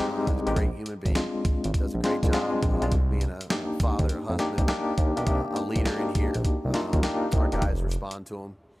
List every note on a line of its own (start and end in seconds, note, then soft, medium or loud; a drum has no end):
0.00 0.46 G#3 loud
0.00 0.47 C4 medium
0.00 0.47 D#4 medium
0.00 0.47 G4 loud
0.27 0.41 C2 loud
0.27 kick loud
0.27 closed hi-hat medium
0.46 0.54 A1 medium
0.46 0.56 G#3 medium
0.46 0.56 C4 medium
0.46 0.57 D#4 medium
0.46 0.57 G4 loud
0.46 closed hi-hat medium
0.56 0.70 A#1 loud
0.56 kick loud
0.56 closed hi-hat medium
0.86 closed hi-hat medium
1.06 1.13 G#1 medium
1.06 kick medium
1.06 closed hi-hat medium
1.15 1.75 G#3 medium
1.15 1.76 C4 medium
1.15 1.76 D4 medium
1.15 1.76 F4 medium
1.15 snare loud
1.15 closed hi-hat medium
1.45 1.53 G#1 soft
1.45 kick loud
1.45 closed hi-hat medium
1.64 1.72 G#1 loud
1.64 closed hi-hat medium
1.74 kick medium
1.74 closed hi-hat medium
1.94 2.01 A#1 medium
2.04 2.27 G#3 medium
2.04 2.27 C4 medium
2.04 2.27 D4 medium
2.04 2.27 F4 loud
2.04 snare medium
2.04 closed hi-hat medium
2.23 2.30 C2 medium
2.23 kick medium
2.23 closed hi-hat medium
2.33 2.63 G#3 medium
2.33 2.63 C4 medium
2.33 2.63 D4 medium
2.33 2.64 F4 loud
2.33 2.61 F5 medium
2.33 snare loud
2.33 closed hi-hat medium
2.63 2.76 A#1 medium
2.63 kick loud
2.63 closed hi-hat medium
2.82 2.89 B1 medium
2.82 2.92 G#3 medium
2.82 2.92 C4 medium
2.82 2.92 D4 medium
2.82 2.92 F4 loud
2.82 closed hi-hat medium
2.92 3.26 C2 loud
2.92 kick loud
2.92 closed hi-hat medium
3.21 closed hi-hat medium
3.41 closed hi-hat medium
3.50 4.11 A#3 medium
3.50 4.11 D4 medium
3.50 4.11 D#4 medium
3.50 4.11 G4 medium
3.50 snare loud
3.50 closed hi-hat medium
3.80 3.88 D#2 soft
3.80 kick loud
3.80 closed hi-hat medium
3.99 4.06 D#2 medium
3.99 kick loud
3.99 closed hi-hat medium
4.09 closed hi-hat medium
4.29 4.36 F2 medium
4.39 4.62 A#3 medium
4.39 4.62 D4 medium
4.39 4.62 D#4 medium
4.39 4.62 G4 loud
4.39 snare medium
4.39 closed hi-hat medium
4.58 4.65 C2 medium
4.58 kick medium
4.58 closed hi-hat medium
4.68 4.98 A#3 loud
4.68 4.98 D4 medium
4.68 4.98 D#4 medium
4.68 4.99 G4 loud
4.68 snare loud
4.68 closed hi-hat medium
4.98 5.12 D#2 medium
4.98 kick medium
4.98 closed hi-hat medium
5.17 5.24 B1 loud
5.17 5.64 A#3 medium
5.17 5.64 D4 medium
5.17 5.64 D#4 medium
5.17 5.64 G4 loud
5.17 closed hi-hat medium
5.27 5.41 C2 loud
5.27 kick loud
5.27 closed hi-hat medium
5.56 closed hi-hat medium
5.76 5.83 A#1 medium
5.76 kick medium
5.76 closed hi-hat medium
5.86 6.46 A#3 medium
5.86 6.46 D4 medium
5.86 6.46 D#4 medium
5.86 5.95 F#4 medium
5.86 snare loud
5.86 closed hi-hat medium
5.93 6.50 G4 medium
6.15 6.23 A#1 soft
6.15 kick medium
6.15 closed hi-hat medium
6.34 6.42 A#1 medium
6.34 closed hi-hat medium
6.44 kick medium
6.44 closed hi-hat medium
6.65 6.72 C2 medium
6.74 6.97 A#3 medium
6.74 6.97 D4 medium
6.74 6.97 D#4 medium
6.74 6.98 F4 loud
6.74 snare medium
6.74 closed hi-hat medium
6.93 7.00 D#2 medium
6.93 kick medium
6.93 closed hi-hat medium
7.03 7.33 A#3 loud
7.03 7.34 D4 medium
7.03 7.34 D#4 medium
7.03 7.34 G4 loud
7.03 7.31 G5 medium
7.03 snare loud
7.03 closed hi-hat medium
7.33 7.47 C2 loud
7.33 7.60 D#5 medium
7.33 kick loud
7.33 closed hi-hat medium
7.52 7.60 E1 medium
7.52 7.62 A#3 medium
7.52 7.62 D4 medium
7.52 7.62 D#4 medium
7.52 7.63 G4 loud
7.52 closed hi-hat soft
7.62 7.97 F1 loud
7.62 kick loud
7.62 closed hi-hat medium
7.91 closed hi-hat medium
8.11 closed hi-hat medium